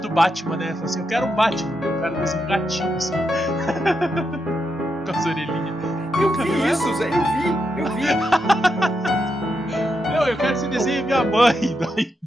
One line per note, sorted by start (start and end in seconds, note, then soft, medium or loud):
0.00 0.10 A1 soft
0.00 0.13 F#3 soft
0.00 0.14 C#4 soft
0.00 0.13 A4 soft
0.00 1.15 C#5 medium
0.10 0.45 A1 soft
0.46 0.79 F#3 soft
0.46 0.79 C#4 soft
0.46 0.79 A4 soft
0.83 1.14 F#3 soft
0.83 1.14 C#4 soft
0.83 1.14 A4 soft
1.15 1.49 C#2 soft
1.15 1.84 E5 medium
1.50 1.81 E3 soft
1.50 1.81 C#4 soft
1.50 1.82 G#4 soft
1.82 2.14 E3 soft
1.82 2.14 C#4 soft
1.82 2.14 G#4 soft
1.82 2.16 C#5 medium
2.14 2.49 D#2 soft
2.14 2.22 D#5 medium
2.23 2.30 C#5 medium
2.27 2.80 D#5 medium
2.49 2.79 F#3 soft
2.49 2.79 C4 soft
2.49 2.79 F#4 soft
2.80 3.11 F#3 soft
2.80 3.11 C4 soft
2.80 3.12 F#4 soft
2.80 3.13 F#5 medium
3.12 3.46 E2 soft
3.12 3.29 E5 medium
3.29 5.13 C#5 medium
3.47 3.77 E3 soft
3.47 3.77 C#4 soft
3.47 3.77 G#4 soft
3.80 4.09 E3 soft
3.80 4.09 C#4 soft
3.80 4.09 G#4 soft
4.12 4.43 E2 medium
4.46 4.75 E3 soft
4.46 4.76 C#4 soft
4.46 4.76 G#4 soft
4.79 5.11 E3 soft
4.79 5.11 C#4 soft
4.79 5.11 G#4 soft
5.13 5.47 A1 medium
5.13 6.14 A5 medium
5.48 5.78 E3 soft
5.48 5.78 C#4 soft
5.48 5.78 A4 soft
5.83 6.12 E3 soft
5.83 6.12 C#4 soft
5.83 6.12 A4 soft
6.14 6.47 E2 medium
6.14 6.80 C#6 medium
6.49 6.78 E3 soft
6.49 6.78 C#4 soft
6.49 6.78 A4 soft
6.80 7.11 E3 soft
6.80 7.12 C#4 soft
6.80 7.12 A4 soft
6.80 7.13 B5 medium
7.12 7.44 D2 medium
7.12 7.19 A5 medium
7.20 7.26 G#5 medium
7.25 8.10 A5 medium
7.44 7.74 F#3 soft
7.44 7.75 A3 soft
7.44 7.75 A4 soft
7.79 8.08 F#3 soft
7.79 8.08 A3 soft
7.79 8.08 A4 soft
8.08 8.42 A2 medium
8.08 9.06 F#5 medium
8.43 8.74 F#3 soft
8.43 8.74 A3 soft
8.43 8.74 A4 medium
8.76 9.05 F#3 soft
8.76 9.06 A3 soft
8.76 9.06 A4 soft
9.07 9.40 C#2 medium
9.07 9.74 F#5 medium
9.42 9.72 E3 soft
9.42 9.72 A3 soft
9.42 9.72 A4 soft
9.73 10.05 E3 soft
9.73 10.05 A3 soft
9.73 10.06 A4 soft
9.73 10.07 E5 medium
10.04 10.40 D2 medium
10.04 10.40 F#5 medium
10.39 10.75 F#3 soft
10.39 10.75 B3 soft
10.39 10.75 F#4 soft
10.39 11.09 D5 medium
10.78 11.14 F#3 soft
10.78 11.15 B3 soft
10.78 11.15 F#4 soft
11.10 11.18 C#5 medium
11.15 11.97 E2 soft
11.15 11.97 G#3 soft
11.15 11.97 B3 soft
11.15 11.97 E4 soft
11.15 11.97 B4 medium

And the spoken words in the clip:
do Batman, né? Fala assim, eu quero um Batman, daí o cara desenha um gatinho, assim. Com as orelhinhas. Eu Nunca vi viu isso, Zé. Eu vi, eu vi. Não, eu quero que você desenhe minha mãe. Daí,